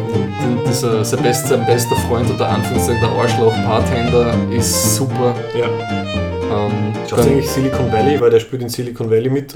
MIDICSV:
0, 0, Header, 1, 4, 480
1, 0, Start_track
1, 0, Key_signature, -2, "major"
1, 0, Tempo, 261666
1, 1689, Time_signature, 4, 2, 24, 8
1, 15033, End_track
2, 0, Start_track
2, 0, Title_t, "Violin"
2, 0, Program_c, 0, 40
2, 77, Note_on_c, 0, 70, 78
2, 284, Note_on_c, 0, 69, 72
2, 312, Note_off_c, 0, 70, 0
2, 535, Note_off_c, 0, 69, 0
2, 545, Note_on_c, 0, 68, 83
2, 805, Note_on_c, 0, 66, 71
2, 833, Note_off_c, 0, 68, 0
2, 1022, Note_off_c, 0, 66, 0
2, 1033, Note_on_c, 0, 70, 88
2, 1150, Note_off_c, 0, 70, 0
2, 2226, Note_on_c, 0, 79, 83
2, 2468, Note_on_c, 0, 76, 85
2, 2496, Note_off_c, 0, 79, 0
2, 2679, Note_on_c, 0, 77, 82
2, 2706, Note_off_c, 0, 76, 0
2, 2917, Note_off_c, 0, 77, 0
2, 2928, Note_on_c, 0, 79, 89
2, 3160, Note_on_c, 0, 81, 90
2, 3187, Note_off_c, 0, 79, 0
2, 3410, Note_off_c, 0, 81, 0
2, 3423, Note_on_c, 0, 82, 116
2, 3633, Note_on_c, 0, 81, 96
2, 3661, Note_off_c, 0, 82, 0
2, 3886, Note_off_c, 0, 81, 0
2, 3908, Note_on_c, 0, 72, 72
2, 4100, Note_on_c, 0, 75, 84
2, 4127, Note_off_c, 0, 72, 0
2, 4389, Note_on_c, 0, 79, 92
2, 4416, Note_off_c, 0, 75, 0
2, 4607, Note_on_c, 0, 81, 103
2, 4634, Note_off_c, 0, 79, 0
2, 4847, Note_on_c, 0, 77, 91
2, 4874, Note_off_c, 0, 81, 0
2, 5068, Note_on_c, 0, 79, 95
2, 5095, Note_off_c, 0, 77, 0
2, 5322, Note_off_c, 0, 79, 0
2, 5330, Note_on_c, 0, 81, 104
2, 5579, Note_on_c, 0, 82, 98
2, 5607, Note_off_c, 0, 81, 0
2, 5811, Note_off_c, 0, 82, 0
2, 5822, Note_on_c, 0, 81, 99
2, 6065, Note_on_c, 0, 79, 89
2, 6092, Note_off_c, 0, 81, 0
2, 6300, Note_off_c, 0, 79, 0
2, 6355, Note_on_c, 0, 78, 100
2, 6551, Note_on_c, 0, 77, 92
2, 6579, Note_off_c, 0, 78, 0
2, 6783, Note_off_c, 0, 77, 0
2, 6792, Note_on_c, 0, 69, 75
2, 6984, Note_on_c, 0, 74, 90
2, 7012, Note_off_c, 0, 69, 0
2, 7234, Note_on_c, 0, 77, 101
2, 7262, Note_off_c, 0, 74, 0
2, 7485, Note_on_c, 0, 75, 90
2, 7513, Note_off_c, 0, 77, 0
2, 7754, Note_on_c, 0, 74, 91
2, 7781, Note_off_c, 0, 75, 0
2, 7948, Note_on_c, 0, 72, 81
2, 7975, Note_off_c, 0, 74, 0
2, 8201, Note_off_c, 0, 72, 0
2, 8213, Note_on_c, 0, 70, 86
2, 8446, Note_on_c, 0, 69, 83
2, 8474, Note_off_c, 0, 70, 0
2, 8663, Note_off_c, 0, 69, 0
2, 8674, Note_on_c, 0, 72, 105
2, 8800, Note_off_c, 0, 72, 0
2, 9387, Note_on_c, 0, 67, 68
2, 9822, Note_off_c, 0, 67, 0
2, 9917, Note_on_c, 0, 69, 78
2, 10174, Note_on_c, 0, 70, 81
2, 10202, Note_off_c, 0, 69, 0
2, 10638, Note_on_c, 0, 77, 84
2, 10666, Note_off_c, 0, 70, 0
2, 11095, Note_off_c, 0, 77, 0
2, 11113, Note_on_c, 0, 75, 81
2, 11319, Note_on_c, 0, 74, 81
2, 11346, Note_off_c, 0, 75, 0
2, 11569, Note_off_c, 0, 74, 0
2, 11582, Note_on_c, 0, 70, 80
2, 12054, Note_on_c, 0, 68, 71
2, 12082, Note_off_c, 0, 70, 0
2, 12739, Note_off_c, 0, 68, 0
2, 13255, Note_on_c, 0, 70, 77
2, 13689, Note_on_c, 0, 72, 80
2, 13717, Note_off_c, 0, 70, 0
2, 13990, Note_on_c, 0, 74, 86
2, 14017, Note_off_c, 0, 72, 0
2, 14455, Note_off_c, 0, 74, 0
2, 14499, Note_on_c, 0, 79, 94
2, 14918, Note_off_c, 0, 79, 0
2, 14950, Note_on_c, 0, 77, 81
2, 15033, Note_off_c, 0, 77, 0
2, 15033, End_track
3, 0, Start_track
3, 0, Title_t, "Steel-string acoustic guitar"
3, 0, Program_c, 1, 25
3, 243, Note_on_c, 1, 51, 84
3, 258, Note_on_c, 1, 55, 81
3, 258, Note_on_c, 1, 60, 84
3, 262, Note_on_c, 1, 69, 89
3, 264, Note_on_c, 1, 67, 97
3, 430, Note_off_c, 1, 51, 0
3, 437, Note_off_c, 1, 60, 0
3, 438, Note_off_c, 1, 55, 0
3, 440, Note_off_c, 1, 67, 0
3, 440, Note_off_c, 1, 69, 0
3, 732, Note_on_c, 1, 50, 66
3, 738, Note_on_c, 1, 58, 66
3, 744, Note_on_c, 1, 60, 73
3, 748, Note_on_c, 1, 66, 62
3, 761, Note_on_c, 1, 72, 74
3, 1060, Note_off_c, 1, 50, 0
3, 1063, Note_off_c, 1, 58, 0
3, 1066, Note_off_c, 1, 60, 0
3, 1068, Note_off_c, 1, 66, 0
3, 1075, Note_off_c, 1, 72, 0
3, 1207, Note_on_c, 1, 50, 84
3, 1216, Note_on_c, 1, 58, 87
3, 1225, Note_on_c, 1, 60, 93
3, 1230, Note_on_c, 1, 66, 91
3, 1242, Note_on_c, 1, 72, 91
3, 1391, Note_off_c, 1, 50, 0
3, 1396, Note_off_c, 1, 58, 0
3, 1400, Note_off_c, 1, 60, 0
3, 1402, Note_off_c, 1, 66, 0
3, 1408, Note_off_c, 1, 72, 0
3, 1677, Note_on_c, 1, 50, 70
3, 1680, Note_on_c, 1, 53, 64
3, 1682, Note_on_c, 1, 58, 69
3, 1690, Note_on_c, 1, 62, 73
3, 1697, Note_on_c, 1, 67, 78
3, 2012, Note_off_c, 1, 50, 0
3, 2013, Note_off_c, 1, 53, 0
3, 2014, Note_off_c, 1, 58, 0
3, 2018, Note_off_c, 1, 62, 0
3, 2022, Note_off_c, 1, 67, 0
3, 2141, Note_on_c, 1, 50, 86
3, 2157, Note_on_c, 1, 53, 82
3, 2159, Note_on_c, 1, 58, 83
3, 2166, Note_on_c, 1, 62, 87
3, 2171, Note_on_c, 1, 67, 86
3, 2337, Note_off_c, 1, 50, 0
3, 2345, Note_off_c, 1, 53, 0
3, 2346, Note_off_c, 1, 58, 0
3, 2349, Note_off_c, 1, 62, 0
3, 2352, Note_off_c, 1, 67, 0
3, 2663, Note_on_c, 1, 50, 68
3, 2669, Note_on_c, 1, 58, 72
3, 2674, Note_on_c, 1, 53, 69
3, 2683, Note_on_c, 1, 67, 73
3, 2685, Note_on_c, 1, 62, 78
3, 2984, Note_off_c, 1, 50, 0
3, 2987, Note_off_c, 1, 58, 0
3, 2989, Note_off_c, 1, 53, 0
3, 2994, Note_off_c, 1, 67, 0
3, 2995, Note_off_c, 1, 62, 0
3, 3128, Note_on_c, 1, 50, 86
3, 3139, Note_on_c, 1, 53, 90
3, 3140, Note_on_c, 1, 58, 91
3, 3153, Note_on_c, 1, 62, 98
3, 3159, Note_on_c, 1, 67, 88
3, 3310, Note_off_c, 1, 50, 0
3, 3315, Note_off_c, 1, 53, 0
3, 3316, Note_off_c, 1, 58, 0
3, 3322, Note_off_c, 1, 62, 0
3, 3325, Note_off_c, 1, 67, 0
3, 3618, Note_on_c, 1, 53, 67
3, 3631, Note_on_c, 1, 60, 74
3, 3634, Note_on_c, 1, 63, 73
3, 3640, Note_on_c, 1, 69, 73
3, 3941, Note_off_c, 1, 53, 0
3, 3947, Note_off_c, 1, 60, 0
3, 3949, Note_off_c, 1, 63, 0
3, 3952, Note_off_c, 1, 69, 0
3, 4096, Note_on_c, 1, 53, 84
3, 4102, Note_on_c, 1, 60, 94
3, 4117, Note_on_c, 1, 63, 91
3, 4124, Note_on_c, 1, 69, 89
3, 4273, Note_off_c, 1, 53, 0
3, 4276, Note_off_c, 1, 60, 0
3, 4283, Note_off_c, 1, 63, 0
3, 4287, Note_off_c, 1, 69, 0
3, 4549, Note_on_c, 1, 53, 66
3, 4558, Note_on_c, 1, 60, 66
3, 4571, Note_on_c, 1, 63, 71
3, 4577, Note_on_c, 1, 69, 76
3, 4885, Note_off_c, 1, 53, 0
3, 4890, Note_off_c, 1, 60, 0
3, 4897, Note_off_c, 1, 63, 0
3, 4899, Note_off_c, 1, 69, 0
3, 5028, Note_on_c, 1, 53, 92
3, 5044, Note_on_c, 1, 60, 99
3, 5058, Note_on_c, 1, 69, 105
3, 5059, Note_on_c, 1, 63, 90
3, 5218, Note_off_c, 1, 53, 0
3, 5226, Note_off_c, 1, 60, 0
3, 5233, Note_off_c, 1, 69, 0
3, 5234, Note_off_c, 1, 63, 0
3, 5535, Note_on_c, 1, 50, 78
3, 5549, Note_on_c, 1, 58, 75
3, 5551, Note_on_c, 1, 53, 72
3, 5565, Note_on_c, 1, 62, 80
3, 5566, Note_on_c, 1, 69, 77
3, 5858, Note_off_c, 1, 50, 0
3, 5865, Note_off_c, 1, 58, 0
3, 5866, Note_off_c, 1, 53, 0
3, 5873, Note_off_c, 1, 62, 0
3, 5874, Note_off_c, 1, 69, 0
3, 6012, Note_on_c, 1, 50, 82
3, 6022, Note_on_c, 1, 53, 84
3, 6028, Note_on_c, 1, 58, 91
3, 6033, Note_on_c, 1, 62, 88
3, 6039, Note_on_c, 1, 69, 96
3, 6189, Note_off_c, 1, 50, 0
3, 6195, Note_off_c, 1, 53, 0
3, 6198, Note_off_c, 1, 58, 0
3, 6200, Note_off_c, 1, 62, 0
3, 6203, Note_off_c, 1, 69, 0
3, 6476, Note_on_c, 1, 50, 70
3, 6483, Note_on_c, 1, 53, 69
3, 6494, Note_on_c, 1, 67, 79
3, 6497, Note_on_c, 1, 59, 72
3, 6498, Note_on_c, 1, 62, 74
3, 6808, Note_off_c, 1, 50, 0
3, 6811, Note_off_c, 1, 53, 0
3, 6817, Note_off_c, 1, 67, 0
3, 6818, Note_off_c, 1, 59, 0
3, 6819, Note_off_c, 1, 62, 0
3, 6964, Note_on_c, 1, 50, 89
3, 6972, Note_on_c, 1, 53, 91
3, 6979, Note_on_c, 1, 59, 92
3, 6990, Note_on_c, 1, 62, 96
3, 7003, Note_on_c, 1, 67, 102
3, 7145, Note_off_c, 1, 50, 0
3, 7149, Note_off_c, 1, 53, 0
3, 7153, Note_off_c, 1, 59, 0
3, 7158, Note_off_c, 1, 62, 0
3, 7165, Note_off_c, 1, 67, 0
3, 7443, Note_on_c, 1, 48, 75
3, 7448, Note_on_c, 1, 58, 79
3, 7451, Note_on_c, 1, 55, 66
3, 7463, Note_on_c, 1, 63, 73
3, 7469, Note_on_c, 1, 67, 79
3, 7771, Note_off_c, 1, 48, 0
3, 7774, Note_off_c, 1, 58, 0
3, 7775, Note_off_c, 1, 55, 0
3, 7781, Note_off_c, 1, 63, 0
3, 7784, Note_off_c, 1, 67, 0
3, 7916, Note_on_c, 1, 48, 85
3, 7931, Note_on_c, 1, 55, 85
3, 7934, Note_on_c, 1, 58, 93
3, 7941, Note_on_c, 1, 63, 101
3, 7950, Note_on_c, 1, 67, 90
3, 8101, Note_off_c, 1, 48, 0
3, 8108, Note_off_c, 1, 55, 0
3, 8110, Note_off_c, 1, 58, 0
3, 8114, Note_off_c, 1, 63, 0
3, 8118, Note_off_c, 1, 67, 0
3, 8409, Note_on_c, 1, 53, 69
3, 8413, Note_on_c, 1, 60, 76
3, 8426, Note_on_c, 1, 63, 72
3, 8440, Note_on_c, 1, 69, 73
3, 8734, Note_off_c, 1, 53, 0
3, 8737, Note_off_c, 1, 60, 0
3, 8743, Note_off_c, 1, 63, 0
3, 8750, Note_off_c, 1, 69, 0
3, 8873, Note_on_c, 1, 53, 91
3, 8884, Note_on_c, 1, 60, 95
3, 8898, Note_on_c, 1, 69, 105
3, 8899, Note_on_c, 1, 63, 97
3, 9060, Note_off_c, 1, 53, 0
3, 9065, Note_off_c, 1, 60, 0
3, 9073, Note_off_c, 1, 63, 0
3, 9073, Note_off_c, 1, 69, 0
3, 9343, Note_on_c, 1, 50, 60
3, 9349, Note_on_c, 1, 53, 63
3, 9357, Note_on_c, 1, 58, 57
3, 9361, Note_on_c, 1, 69, 67
3, 9368, Note_on_c, 1, 62, 58
3, 9682, Note_off_c, 1, 50, 0
3, 9685, Note_off_c, 1, 53, 0
3, 9689, Note_off_c, 1, 58, 0
3, 9691, Note_off_c, 1, 69, 0
3, 9695, Note_off_c, 1, 62, 0
3, 9806, Note_on_c, 1, 50, 67
3, 9823, Note_on_c, 1, 53, 67
3, 9831, Note_on_c, 1, 58, 74
3, 9838, Note_on_c, 1, 62, 78
3, 9841, Note_on_c, 1, 69, 73
3, 10007, Note_off_c, 1, 50, 0
3, 10015, Note_off_c, 1, 53, 0
3, 10019, Note_off_c, 1, 58, 0
3, 10023, Note_off_c, 1, 62, 0
3, 10024, Note_off_c, 1, 69, 0
3, 10318, Note_on_c, 1, 50, 55
3, 10320, Note_on_c, 1, 58, 66
3, 10322, Note_on_c, 1, 53, 65
3, 10325, Note_on_c, 1, 62, 59
3, 10342, Note_on_c, 1, 69, 60
3, 10650, Note_off_c, 1, 50, 0
3, 10651, Note_off_c, 1, 58, 0
3, 10652, Note_off_c, 1, 53, 0
3, 10654, Note_off_c, 1, 62, 0
3, 10662, Note_off_c, 1, 69, 0
3, 10797, Note_on_c, 1, 50, 73
3, 10805, Note_on_c, 1, 53, 79
3, 10807, Note_on_c, 1, 62, 81
3, 10812, Note_on_c, 1, 58, 81
3, 10813, Note_on_c, 1, 69, 78
3, 10983, Note_off_c, 1, 50, 0
3, 10987, Note_off_c, 1, 53, 0
3, 10988, Note_off_c, 1, 62, 0
3, 10991, Note_off_c, 1, 58, 0
3, 10991, Note_off_c, 1, 69, 0
3, 11299, Note_on_c, 1, 53, 60
3, 11310, Note_on_c, 1, 60, 67
3, 11315, Note_on_c, 1, 63, 63
3, 11327, Note_on_c, 1, 68, 63
3, 11622, Note_off_c, 1, 53, 0
3, 11627, Note_off_c, 1, 60, 0
3, 11630, Note_off_c, 1, 63, 0
3, 11635, Note_off_c, 1, 68, 0
3, 11762, Note_on_c, 1, 53, 76
3, 11781, Note_on_c, 1, 60, 77
3, 11783, Note_on_c, 1, 63, 80
3, 11790, Note_on_c, 1, 68, 76
3, 11947, Note_off_c, 1, 53, 0
3, 11956, Note_off_c, 1, 60, 0
3, 11957, Note_off_c, 1, 63, 0
3, 11961, Note_off_c, 1, 68, 0
3, 12268, Note_on_c, 1, 50, 62
3, 12273, Note_on_c, 1, 53, 64
3, 12287, Note_on_c, 1, 58, 59
3, 12291, Note_on_c, 1, 62, 62
3, 12296, Note_on_c, 1, 68, 67
3, 12587, Note_off_c, 1, 50, 0
3, 12590, Note_off_c, 1, 53, 0
3, 12597, Note_off_c, 1, 58, 0
3, 12599, Note_off_c, 1, 62, 0
3, 12601, Note_off_c, 1, 68, 0
3, 12733, Note_on_c, 1, 53, 81
3, 12735, Note_on_c, 1, 50, 74
3, 12751, Note_on_c, 1, 62, 87
3, 12752, Note_on_c, 1, 58, 76
3, 12752, Note_on_c, 1, 68, 77
3, 12913, Note_off_c, 1, 53, 0
3, 12914, Note_off_c, 1, 50, 0
3, 12923, Note_off_c, 1, 58, 0
3, 12923, Note_off_c, 1, 62, 0
3, 12923, Note_off_c, 1, 68, 0
3, 13207, Note_on_c, 1, 51, 60
3, 13209, Note_on_c, 1, 55, 64
3, 13212, Note_on_c, 1, 58, 62
3, 13218, Note_on_c, 1, 62, 62
3, 13228, Note_on_c, 1, 67, 68
3, 13538, Note_off_c, 1, 51, 0
3, 13539, Note_off_c, 1, 55, 0
3, 13540, Note_off_c, 1, 58, 0
3, 13543, Note_off_c, 1, 62, 0
3, 13549, Note_off_c, 1, 67, 0
3, 13716, Note_on_c, 1, 55, 77
3, 13718, Note_on_c, 1, 51, 74
3, 13728, Note_on_c, 1, 58, 75
3, 13735, Note_on_c, 1, 62, 76
3, 13739, Note_on_c, 1, 67, 80
3, 13886, Note_off_c, 1, 55, 0
3, 13887, Note_off_c, 1, 51, 0
3, 13892, Note_off_c, 1, 58, 0
3, 13895, Note_off_c, 1, 62, 0
3, 13897, Note_off_c, 1, 67, 0
3, 14175, Note_on_c, 1, 51, 64
3, 14183, Note_on_c, 1, 55, 64
3, 14193, Note_on_c, 1, 58, 62
3, 14193, Note_on_c, 1, 62, 67
3, 14208, Note_on_c, 1, 67, 66
3, 14503, Note_off_c, 1, 51, 0
3, 14507, Note_off_c, 1, 55, 0
3, 14512, Note_off_c, 1, 58, 0
3, 14512, Note_off_c, 1, 62, 0
3, 14519, Note_off_c, 1, 67, 0
3, 14646, Note_on_c, 1, 51, 72
3, 14662, Note_on_c, 1, 55, 84
3, 14670, Note_on_c, 1, 58, 71
3, 14679, Note_on_c, 1, 62, 81
3, 14683, Note_on_c, 1, 67, 90
3, 14832, Note_off_c, 1, 51, 0
3, 14840, Note_off_c, 1, 55, 0
3, 14844, Note_off_c, 1, 58, 0
3, 14848, Note_off_c, 1, 62, 0
3, 14850, Note_off_c, 1, 67, 0
3, 15033, End_track
4, 0, Start_track
4, 0, Title_t, "Cello"
4, 0, Program_c, 2, 42
4, 0, Note_on_c, 2, 45, 84
4, 222, Note_off_c, 2, 45, 0
4, 233, Note_on_c, 2, 43, 83
4, 490, Note_off_c, 2, 43, 0
4, 504, Note_on_c, 2, 43, 39
4, 703, Note_off_c, 2, 43, 0
4, 714, Note_on_c, 2, 50, 81
4, 1184, Note_off_c, 2, 50, 0
4, 1195, Note_on_c, 2, 48, 92
4, 1667, Note_off_c, 2, 48, 0
4, 1691, Note_on_c, 2, 46, 84
4, 2151, Note_off_c, 2, 46, 0
4, 2162, Note_on_c, 2, 50, 90
4, 2630, Note_off_c, 2, 50, 0
4, 2646, Note_on_c, 2, 48, 82
4, 3107, Note_off_c, 2, 48, 0
4, 3118, Note_on_c, 2, 46, 92
4, 3587, Note_off_c, 2, 46, 0
4, 3608, Note_on_c, 2, 41, 91
4, 4066, Note_off_c, 2, 41, 0
4, 4077, Note_on_c, 2, 45, 90
4, 4546, Note_off_c, 2, 45, 0
4, 4566, Note_on_c, 2, 43, 81
4, 5031, Note_off_c, 2, 43, 0
4, 5042, Note_on_c, 2, 41, 98
4, 5504, Note_off_c, 2, 41, 0
4, 5515, Note_on_c, 2, 46, 86
4, 5984, Note_off_c, 2, 46, 0
4, 6012, Note_on_c, 2, 45, 94
4, 6255, Note_off_c, 2, 45, 0
4, 6273, Note_on_c, 2, 45, 42
4, 6470, Note_off_c, 2, 45, 0
4, 6489, Note_on_c, 2, 43, 85
4, 6942, Note_off_c, 2, 43, 0
4, 6953, Note_on_c, 2, 41, 101
4, 7205, Note_off_c, 2, 41, 0
4, 7238, Note_on_c, 2, 41, 44
4, 7426, Note_off_c, 2, 41, 0
4, 7437, Note_on_c, 2, 39, 91
4, 7905, Note_off_c, 2, 39, 0
4, 7929, Note_on_c, 2, 43, 100
4, 8386, Note_off_c, 2, 43, 0
4, 8397, Note_on_c, 2, 41, 91
4, 8860, Note_off_c, 2, 41, 0
4, 8871, Note_on_c, 2, 45, 103
4, 9342, Note_off_c, 2, 45, 0
4, 9354, Note_on_c, 2, 46, 80
4, 10126, Note_off_c, 2, 46, 0
4, 10330, Note_on_c, 2, 45, 71
4, 10736, Note_off_c, 2, 45, 0
4, 10797, Note_on_c, 2, 43, 69
4, 11209, Note_off_c, 2, 43, 0
4, 11271, Note_on_c, 2, 41, 82
4, 12047, Note_off_c, 2, 41, 0
4, 12233, Note_on_c, 2, 46, 77
4, 13008, Note_off_c, 2, 46, 0
4, 13206, Note_on_c, 2, 39, 84
4, 13977, Note_off_c, 2, 39, 0
4, 14176, Note_on_c, 2, 41, 73
4, 14583, Note_off_c, 2, 41, 0
4, 14641, Note_on_c, 2, 43, 80
4, 15033, Note_off_c, 2, 43, 0
4, 15033, End_track
0, 0, End_of_file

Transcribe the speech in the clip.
Mhm. den, dieser, sein, best, sein bester Freund unter Anführungszeichen, der Arschloch-Bartender, ist super. ja. Ähm, Schaut eigentlich Silicon Valley, weil der spielt in Silicon Valley mit.